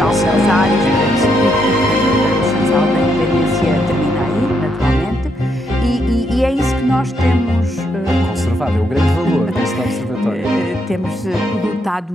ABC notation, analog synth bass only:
X:1
M:4/4
L:1/8
Q:1/4=101
K:Fm
V:1 name="Analog synth bass" clef=bass
A,, A, A,, A,, A,, A,, A,, A,, | A,, A, A,, A,, A,, A,, A,, A,, | C,, C,, C, C,, C,, C,, C,, C, | F,, F,, F, F,, F,, F,, F,, F, |
A,, A,, A, A,, A,, A,, A,, A, |]